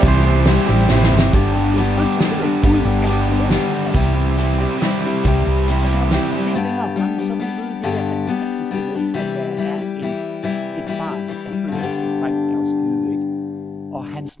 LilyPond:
<<
  \new Staff \with { instrumentName = "Tonewheel organ" } { \time 3/4 \key g \major \tempo 4 = 138 <g' c'' e'' c'''>2. | r2. | r2. | r2. |
r2. | r2. | r2. | r2. |
r2. | r2. | r2. | }
  \new Staff \with { instrumentName = "Pedal steel guitar" } { \time 3/4 \key g \major c''4 r2 | r2. | r2. | r2. |
r2. | r2. | r2. | r2. |
r2. | r2. | r2. | }
  \new Staff \with { instrumentName = "Overdriven electric guitar" } { \time 3/4 \key g \major <c g c' e' g'>8 <c' e' g'>8 <g c' e' g'>8 <c' e' g'>8 <c g c' e' g'>4 | <g, d g b d' g'>8 <g b d' g'>8 <g b d' g'>8 <g b d' g'>8 <g, d g b d' g'>8 <g b d' g'>8 | <g, d g b d' g'>8 <g b d' g'>8 <g b d' g'>8 <g b d' g'>8 <g, d g b d' g'>8 <g b d' g'>8 | <c g c' e' g'>8 <c' e' g'>8 <g c' e' g'>8 <c' e' g'>8 <c g c' e' g'>8 <c' e' g'>8 |
<c g c' e' g'>8 <c' e' g'>8 <g c' e' g'>8 <c' e' g'>8 <c g c' e' g'>8 <c' e' g'>8 | r2. | r2. | r2. |
r2. | r2. | r2. | }
  \new Staff \with { instrumentName = "Steel-string acoustic guitar" } { \time 3/4 \key g \major <c e g e' g'>4 <e g e' g'>8 <g e' g'>8 <e g e' g'>4 | <g, d g b d' g'>4 <g b d' g'>4 <g b d' g'>8 <g b d' g'>8 | <g, d g b d' g'>4 <g b d' g'>8 <g b d' g'>8 <g b d' g'>4 | <c e g e' g'>4 <e g e' g'>8 <g e' g'>8 <e g e' g'>8 <g e' g'>8 |
<c e g e' g'>4 <e g e' g'>4 <e g e' g'>8 <g e' g'>8 | <g, d g b d' g'>4 <g b d' g'>8 <g b d' g'>8 <g b d' g'>4 | <g, d g b d' g'>4 <g b d' g'>4 <g b d' g'>8 <g b d' g'>8 | <c e g e' g'>4 <e g e' g'>8 <g e' g'>8 <e g e' g'>4 |
<c e g e' g'>4 <e g e' g'>8 <g e' g'>8 <e g e' g'>8 <g e' g'>8 | <g, d g b d' g'>2.~ | <g, d g b d' g'>2. | }
  \new Staff \with { instrumentName = "Fingered electric bass" } { \clef bass \time 3/4 \key g \major c,4. a,,8 a,,8 g,,8 | g,,2 r4 | g,,8 g,,2 r8 | c,2 r4 |
c,8 c,2 r8 | r2. | r2. | r2. |
r2. | r2. | r2. | }
  \new DrumStaff \with { instrumentName = "Drums" } \drummode { \time 3/4 <bd cymr>4 <cymr sn>4 \tuplet 3/2 { sn8 sn8 sn8 } | <hh bd>4 hh4 <hh sn>4 | <hh bd>4 hh4 <hh sn>4 | <hh bd>4 hh4 <hh sn>4 |
<hh bd>4 hh4 <hh sn>4 | r4 r4 r4 | r4 r4 r4 | r4 r4 r4 |
r4 r4 r4 | r4 r4 r4 | r4 r4 r4 | }
>>